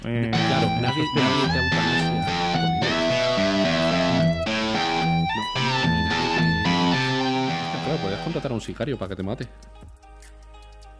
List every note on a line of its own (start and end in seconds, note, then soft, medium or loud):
0.33 0.61 E2 loud
0.33 0.85 G5 medium
0.62 0.84 E2 medium
0.89 1.40 B5 loud
1.17 1.44 C3 loud
1.44 1.67 E2 medium
1.44 2.01 A5 loud
1.72 1.99 E2 loud
2.00 2.22 E2 medium
2.00 2.55 G5 medium
2.28 2.54 F2 loud
2.55 2.76 E2 medium
2.55 2.83 F#5 medium
2.82 3.09 E2 medium
2.82 4.43 E5 medium
3.10 3.36 B2 loud
3.37 3.64 G2 loud
3.65 3.91 E2 loud
3.92 4.18 F2 loud
4.20 4.41 E2 medium
4.47 4.73 A2 loud
4.74 5.00 E2 loud
4.74 5.31 G5 medium
5.02 5.23 E2 medium
5.30 5.74 B5 loud
5.56 5.83 C3 loud
5.74 5.84 A5 loud
5.84 6.06 E2 medium
5.84 6.37 A5 loud
6.11 6.37 E2 loud
6.38 6.60 E2 medium
6.38 6.65 A5 medium
6.66 6.92 F2 loud
6.66 6.91 B5 loud
6.93 7.47 C3 loud
6.93 7.18 A5 medium
7.21 8.80 G5 medium
7.48 8.29 E2 loud
8.29 8.57 A#2 medium
8.57 9.10 C3 loud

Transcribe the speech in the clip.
eh, claro, en nadie, esos temas. nadie te eutanasia por dinero. Mm. No, y ni nadie te. Hostia, claro, podrías contratar a un sicario para que te mate.